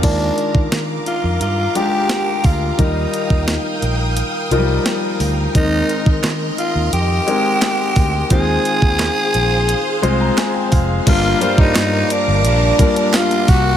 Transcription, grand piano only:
\new Staff \with { instrumentName = "Grand piano" } { \time 4/4 \key bes \mixolydian \tempo 4 = 87 << { ees4. r2 r8 | ees4. r2 r8 | ees4. r2 r8 | ees4. r4 c'''16 bes''16 aes''16 g''16 f''8 |
g,4. r2 r8 | } \\ { <aes d' f' bes'>4. r4 <aes d' f' g'>4 r8 | <g ees' f' bes'>4. r4 <f g ees' f' bes'>4 r8 | <aes c' ees' bes'>4. r4 <aes c' ees' bes'>4 r8 | <aes c' f' c''>4. r4 <aes c' f' c''>4 r8 |
<g bes d' f' bes'>8 <g bes f' c'' d''>4. r8 <g bes d' f' bes'>4 r8 | } >> }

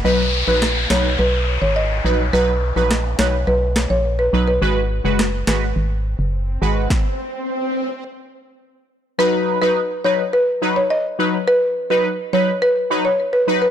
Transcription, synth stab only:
\new Staff \with { instrumentName = "Synth stab" } { \time 4/4 \key b \major \tempo 4 = 105 <fis dis' b'>16 r8 <fis dis' b'>16 r8 <fis dis' b'>16 r4. r16 <fis dis' b'>16 r16 | <fis dis' b'>16 r8 <fis dis' b'>16 r8 <fis dis' b'>16 r4. r16 <fis dis' b'>16 r16 | <gis fis' b'>16 r8 <gis fis' b'>16 r8 <gis fis' b'>16 r4. r16 <gis fis' b'>8 | r1 |
<fis dis' b'>8. <fis dis' b'>16 r8 <fis dis' b'>16 r8. <fis dis' b'>16 r8. <fis dis' b'>16 r16 | r8. <fis dis' b'>16 r8 <fis dis' b'>16 r8. <fis dis' b'>16 r8. <fis dis' b'>16 r16 | }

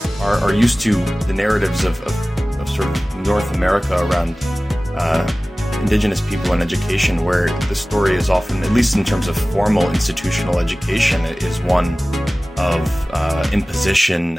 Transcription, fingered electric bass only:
\new Staff \with { instrumentName = "Fingered electric bass" } { \clef bass \time 4/4 \key a \lydian \tempo 4 = 103 r16 a,,16 a,,4 a,,4 a,,4 a,,8~ | a,,16 cis,16 cis,4 cis,4 cis,4 cis,8~ | cis,16 gis,,16 gis,,4 gis,,4 gis,,4 gis,,8~ | gis,,16 gis,,16 gis,,4 gis,,4 gis,,4 gis,,8~ |
gis,,16 a,,16 a,,4 a,,4 a,,4 a,,8~ | a,,16 cis,16 cis,4 cis,4 cis,4 cis,8 | }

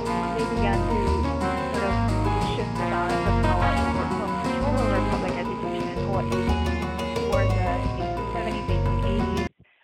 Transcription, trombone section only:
\new Staff \with { instrumentName = "Trombone section" } { \time 4/4 \key bes \minor \tempo 4 = 178 <des f>4 <f bes>4 <bes ees'>8 r4 <bes des'>8 | <ges c'>4 <ges bes>4 <ees ges>4. r8 | <des f>4 <f bes>4 <bes ees'>8 <bes des'>4 <ees ges>8~ | <ees ges>8 <ges bes>8 <ges c'>8 <aes c'>2 r8 |
r1 | r1 | r1 | }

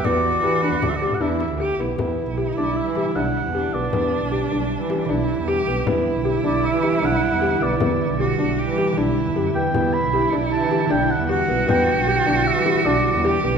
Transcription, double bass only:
\new Staff \with { instrumentName = "Double bass" } { \clef bass \time 5/4 \key e \minor \tempo 4 = 155 e,4 e8. e,16 d,8 r16 a,16 e,8. d,8. b,,16 r16 | e,8. b,,8. b,,8. e8 r16 b,,8 r16 e,8. b,,16 r16 | e,8. b,,8. b,,8. e8 r16 b,,8 r16 e,8. b,,16 r16 | e,8. b,,8. b,,8. e8 r16 b,,8 r16 e,8. b,,16 r16 |
e,8. b,,8. b,,8. e8 r16 b,,8 r16 e,16 fis,8 e,8 | e,8. b,,8. b,,8. e8 r16 b,,8 r16 e,8. b,,16 r16 | e,8. b,,8. b,,8. e8 r16 b,,8 r16 e,8. b,,16 r16 | }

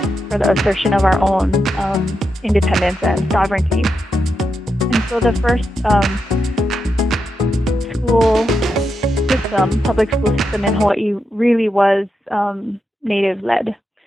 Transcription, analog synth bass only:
\new Staff \with { instrumentName = "Analog synth bass" } { \clef bass \time 4/4 \key cis \minor \tempo 4 = 110 r8 cis,4 cis,16 cis,8. cis,16 cis,8. dis,8 | r8 dis,4 dis,16 dis,8. dis,16 dis,8. dis,8 | r8 b,,4 b,,16 b,,8. b,,16 b,,8. b,,8 | r8 b,,4 b,,16 b,,8. b,,16 b,,8. b,,8 |
r8 cis,4 cis,16 cis,8. cis,16 cis,8. dis,8 | }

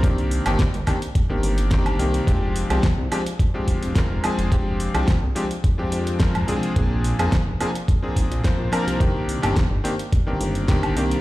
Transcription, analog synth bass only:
\new Staff \with { instrumentName = "Analog synth bass" } { \clef bass \time 4/4 \key f \dorian \tempo 4 = 107 c,8. g,,16 r16 g,,16 r8. g,,16 g,,4 c,8 | f,,8. c,16 r16 c,16 r4 d,,16 f,,16 r16 f,,16 r16 f,,16~ | f,,8. c,16 r16 c,16 r8. f,16 f,8. f,,16 c,16 r16 | bes,,8. f,16 r16 f,,16 r4 aes,,16 bes,,16 r16 bes,,16 r16 c,16~ |
c,8. g,,16 r16 g,,16 r8. g,,16 g,,4 c,8 | }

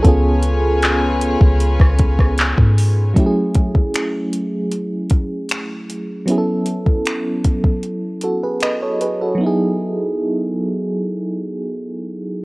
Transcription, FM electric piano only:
\new Staff \with { instrumentName = "FM electric piano" } { \time 4/4 \key e \major \tempo 4 = 77 << { r1 | r1 | r2 r8 <fis' a'>16 <gis' b'>16 <b' dis''>16 <a' cis''>16 <gis' b'>16 <fis' a'>16~ | <fis' a'>16 r2. r8. | } \\ { <b cis' eis' gis' a'>1 | <fis a cis' e' g' gis'>1 | <fis b cis' e' gis' a'>2~ <fis b cis' e' gis' a'>8 r4. | <fis b dis' e' gis'>1 | } >> }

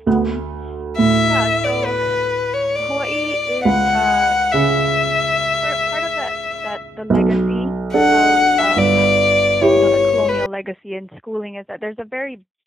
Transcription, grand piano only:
\new Staff \with { instrumentName = "Grand piano" } { \clef bass \time 4/4 \key d \major \tempo 4 = 69 d,4 a,2. | cis,4 cis2. | b,,4 <d' a'>4 g,,4 <e' g'>4 | }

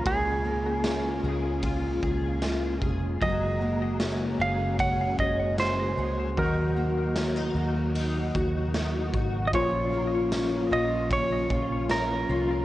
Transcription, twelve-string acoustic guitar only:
\new Staff \with { instrumentName = "Twelve-string acoustic guitar" } { \time 4/4 \key des \major \tempo 4 = 76 <des aes'>8 bes8 f'8 aes'8 f'8 aes'8 f'8 aes'8 | <ges aes'>8 bes8 des'8 aes'8 des'8 aes'8 des'8 aes'8 | <ees ges'>8 bes8 des'16 ees'16 ges'8 ees'8 ges'8 ees'8 ges'8 | <bes, f'>8 bes8 des'8 f'8 des'8 f'8 des'8 f'8 | }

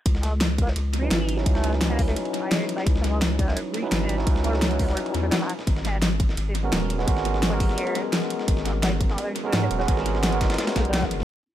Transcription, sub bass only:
\new Staff \with { instrumentName = "Sub bass" } { \clef bass \time 4/4 \key cis \minor \tempo 4 = 171 cis,2 cis,4 gis,,4 | cis,2 r2 | cis,2 r4 gis,,8 gis,,8 | cis,2 r8 e,8 r4 |
gis,,2 gis,,4 dis,,4 | gis,,2 r2 | gis,,2 r4 gis,8 dis,,8 | gis,,2 r8 b,,4 fis,,8 | }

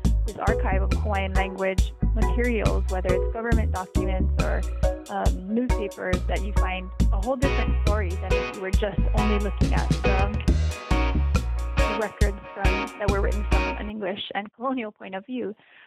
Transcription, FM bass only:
\new Staff \with { instrumentName = "FM bass" } { \clef bass \time 4/4 \key ees \minor \tempo 4 = 69 aes,,16 r16 bes,,16 ces,16 ees,8 r8. aes,,16 bes,,8 ces,8 bes,,16 r16 | ees,16 r16 bes,,16 des,16 bes,,8 r4. bes,,4 | aes,,16 r16 bes,,16 ces,16 ees,8 r8. aes,,16 bes,,8 ces,8 bes,,16 r16 | ees,16 r16 bes,,16 des,16 bes,,8 r4. bes,,4 | }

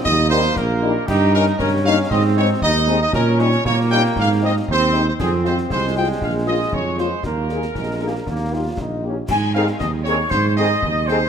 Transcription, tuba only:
\new Staff \with { instrumentName = "Tuba" } { \clef bass \time 2/4 \key ees \major \tempo 4 = 117 ees,4 bes,,4 | \key aes \major g,4 g,4 | aes,4 ees,4 | bes,4 bes,4 |
aes,4 ees,4 | f,4 c,4 | bes,,4 f,4 | ees,4 bes,,4 |
ees,4 bes,,4 | aes,4 ees,4 | aes,4 ees,4 | }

